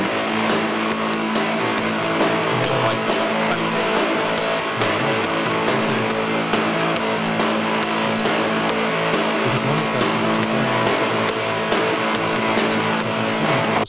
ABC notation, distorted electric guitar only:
X:1
M:4/4
L:1/8
Q:1/4=139
K:C
V:1 name="Distorted electric guitar" clef=bass
[A,,E,A,] [E,A,] [A,,E,A,] [E,A,]3 [A,,E,A,] [E,A,] | [A,,E,A,] [E,A,] [A,,E,A,] [E,A,]3 [A,,E,A,] [E,A,] | [A,,E,A,] [E,A,] [A,,E,A,] [E,A,]3 [A,,E,A,] [E,A,] | [A,,E,A,] [E,A,] [A,,E,A,] [E,A,]3 [A,,E,A,] [E,A,] |
[A,,E,A,] [E,A,] [A,,E,A,] [E,A,]3 [A,,E,A,] [E,A,] | [A,,E,A,] [E,A,] [A,,E,A,] [E,A,]3 [A,,E,A,] [E,A,] | [A,,E,A,] [E,A,] [A,,E,A,] [E,A,]3 [A,,E,A,] [E,A,] | [A,,E,A,] [E,A,] [A,,E,A,] [E,A,]3 [A,,E,A,] [E,A,] |]